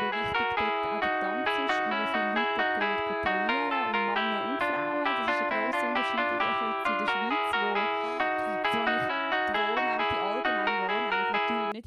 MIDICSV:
0, 0, Header, 1, 2, 480
1, 0, Start_track
1, 0, Tempo, 448430
1, 1810, Time_signature, 4, 2, 24, 8
1, 12543, End_track
2, 0, Start_track
2, 0, Title_t, "Clean electric guitar"
2, 0, Program_c, 0, 27
2, 0, Note_on_c, 0, 66, 81
2, 0, Note_on_c, 0, 71, 110
2, 127, Note_off_c, 0, 66, 0
2, 127, Note_off_c, 0, 71, 0
2, 131, Note_on_c, 0, 68, 73
2, 140, Note_on_c, 0, 64, 58
2, 365, Note_off_c, 0, 64, 0
2, 370, Note_off_c, 0, 68, 0
2, 370, Note_on_c, 0, 70, 77
2, 381, Note_on_c, 0, 66, 59
2, 606, Note_off_c, 0, 66, 0
2, 609, Note_off_c, 0, 70, 0
2, 611, Note_on_c, 0, 68, 84
2, 620, Note_on_c, 0, 64, 61
2, 1061, Note_off_c, 0, 68, 0
2, 1066, Note_off_c, 0, 64, 0
2, 1091, Note_on_c, 0, 66, 66
2, 1098, Note_on_c, 0, 63, 56
2, 1541, Note_off_c, 0, 66, 0
2, 1546, Note_off_c, 0, 63, 0
2, 1567, Note_on_c, 0, 68, 72
2, 1576, Note_on_c, 0, 64, 61
2, 1808, Note_off_c, 0, 68, 0
2, 1812, Note_on_c, 0, 66, 108
2, 1813, Note_off_c, 0, 64, 0
2, 1820, Note_on_c, 0, 63, 82
2, 2048, Note_on_c, 0, 64, 78
2, 2051, Note_off_c, 0, 66, 0
2, 2053, Note_off_c, 0, 63, 0
2, 2057, Note_on_c, 0, 61, 61
2, 2288, Note_on_c, 0, 66, 70
2, 2289, Note_off_c, 0, 64, 0
2, 2292, Note_off_c, 0, 61, 0
2, 2296, Note_on_c, 0, 63, 58
2, 2523, Note_off_c, 0, 66, 0
2, 2527, Note_on_c, 0, 68, 75
2, 2534, Note_off_c, 0, 63, 0
2, 2539, Note_on_c, 0, 64, 57
2, 2766, Note_off_c, 0, 68, 0
2, 2771, Note_on_c, 0, 66, 76
2, 2775, Note_off_c, 0, 64, 0
2, 2779, Note_on_c, 0, 63, 59
2, 3003, Note_off_c, 0, 66, 0
2, 3007, Note_on_c, 0, 68, 77
2, 3015, Note_off_c, 0, 63, 0
2, 3018, Note_on_c, 0, 64, 61
2, 3460, Note_off_c, 0, 68, 0
2, 3466, Note_off_c, 0, 64, 0
2, 3489, Note_on_c, 0, 66, 77
2, 3499, Note_on_c, 0, 63, 56
2, 3730, Note_off_c, 0, 66, 0
2, 3734, Note_on_c, 0, 70, 98
2, 3735, Note_off_c, 0, 63, 0
2, 3741, Note_on_c, 0, 65, 82
2, 3969, Note_off_c, 0, 70, 0
2, 3970, Note_off_c, 0, 65, 0
2, 3973, Note_on_c, 0, 69, 70
2, 3983, Note_on_c, 0, 65, 55
2, 4210, Note_off_c, 0, 65, 0
2, 4210, Note_off_c, 0, 69, 0
2, 4214, Note_on_c, 0, 70, 72
2, 4223, Note_on_c, 0, 65, 59
2, 4448, Note_off_c, 0, 65, 0
2, 4452, Note_on_c, 0, 67, 78
2, 4453, Note_off_c, 0, 70, 0
2, 4458, Note_on_c, 0, 64, 63
2, 4903, Note_off_c, 0, 67, 0
2, 4907, Note_off_c, 0, 64, 0
2, 4931, Note_on_c, 0, 65, 74
2, 4939, Note_on_c, 0, 62, 57
2, 5383, Note_off_c, 0, 65, 0
2, 5387, Note_off_c, 0, 62, 0
2, 5411, Note_on_c, 0, 67, 70
2, 5418, Note_on_c, 0, 64, 55
2, 5646, Note_off_c, 0, 67, 0
2, 5650, Note_on_c, 0, 65, 106
2, 5655, Note_off_c, 0, 64, 0
2, 5659, Note_on_c, 0, 62, 84
2, 5891, Note_off_c, 0, 65, 0
2, 5895, Note_off_c, 0, 62, 0
2, 5897, Note_on_c, 0, 64, 85
2, 5905, Note_on_c, 0, 60, 60
2, 6129, Note_off_c, 0, 64, 0
2, 6134, Note_on_c, 0, 65, 71
2, 6137, Note_off_c, 0, 60, 0
2, 6142, Note_on_c, 0, 62, 56
2, 6369, Note_off_c, 0, 65, 0
2, 6374, Note_on_c, 0, 67, 80
2, 6377, Note_off_c, 0, 62, 0
2, 6384, Note_on_c, 0, 64, 58
2, 6606, Note_off_c, 0, 67, 0
2, 6611, Note_on_c, 0, 65, 80
2, 6618, Note_off_c, 0, 64, 0
2, 6621, Note_on_c, 0, 62, 64
2, 6847, Note_off_c, 0, 65, 0
2, 6852, Note_on_c, 0, 67, 87
2, 6856, Note_off_c, 0, 62, 0
2, 6861, Note_on_c, 0, 64, 57
2, 7303, Note_off_c, 0, 67, 0
2, 7308, Note_off_c, 0, 64, 0
2, 7335, Note_on_c, 0, 65, 77
2, 7345, Note_on_c, 0, 62, 57
2, 7574, Note_off_c, 0, 65, 0
2, 7577, Note_on_c, 0, 70, 103
2, 7579, Note_off_c, 0, 62, 0
2, 7585, Note_on_c, 0, 66, 86
2, 7814, Note_off_c, 0, 70, 0
2, 7815, Note_off_c, 0, 66, 0
2, 7820, Note_on_c, 0, 68, 82
2, 7830, Note_on_c, 0, 64, 58
2, 8056, Note_off_c, 0, 68, 0
2, 8057, Note_off_c, 0, 64, 0
2, 8061, Note_on_c, 0, 70, 75
2, 8070, Note_on_c, 0, 66, 65
2, 8294, Note_off_c, 0, 66, 0
2, 8297, Note_off_c, 0, 70, 0
2, 8299, Note_on_c, 0, 68, 78
2, 8308, Note_on_c, 0, 64, 64
2, 8747, Note_off_c, 0, 68, 0
2, 8752, Note_off_c, 0, 64, 0
2, 8774, Note_on_c, 0, 66, 73
2, 8781, Note_on_c, 0, 63, 57
2, 9224, Note_off_c, 0, 66, 0
2, 9228, Note_off_c, 0, 63, 0
2, 9254, Note_on_c, 0, 68, 77
2, 9261, Note_on_c, 0, 64, 65
2, 9487, Note_off_c, 0, 68, 0
2, 9491, Note_on_c, 0, 66, 104
2, 9496, Note_off_c, 0, 64, 0
2, 9496, Note_on_c, 0, 63, 91
2, 9731, Note_off_c, 0, 66, 0
2, 9733, Note_off_c, 0, 63, 0
2, 9735, Note_on_c, 0, 64, 74
2, 9743, Note_on_c, 0, 61, 64
2, 9973, Note_off_c, 0, 64, 0
2, 9974, Note_on_c, 0, 66, 79
2, 9977, Note_off_c, 0, 61, 0
2, 9983, Note_on_c, 0, 63, 54
2, 10211, Note_off_c, 0, 66, 0
2, 10215, Note_on_c, 0, 68, 78
2, 10217, Note_off_c, 0, 63, 0
2, 10224, Note_on_c, 0, 64, 59
2, 10450, Note_off_c, 0, 68, 0
2, 10455, Note_on_c, 0, 66, 88
2, 10458, Note_off_c, 0, 64, 0
2, 10462, Note_on_c, 0, 63, 59
2, 10691, Note_off_c, 0, 66, 0
2, 10695, Note_on_c, 0, 68, 75
2, 10697, Note_off_c, 0, 63, 0
2, 10705, Note_on_c, 0, 64, 60
2, 11144, Note_off_c, 0, 68, 0
2, 11149, Note_off_c, 0, 64, 0
2, 11182, Note_on_c, 0, 66, 67
2, 11191, Note_on_c, 0, 63, 57
2, 11417, Note_off_c, 0, 66, 0
2, 11421, Note_off_c, 0, 63, 0
2, 11421, Note_on_c, 0, 70, 94
2, 11430, Note_on_c, 0, 66, 78
2, 11650, Note_off_c, 0, 66, 0
2, 11654, Note_on_c, 0, 68, 75
2, 11656, Note_off_c, 0, 70, 0
2, 11664, Note_on_c, 0, 64, 54
2, 11892, Note_off_c, 0, 68, 0
2, 11895, Note_off_c, 0, 64, 0
2, 11899, Note_on_c, 0, 70, 74
2, 11910, Note_on_c, 0, 66, 52
2, 12133, Note_off_c, 0, 66, 0
2, 12135, Note_off_c, 0, 70, 0
2, 12138, Note_on_c, 0, 68, 78
2, 12145, Note_on_c, 0, 64, 58
2, 12543, Note_off_c, 0, 64, 0
2, 12543, Note_off_c, 0, 68, 0
2, 12543, End_track
0, 0, End_of_file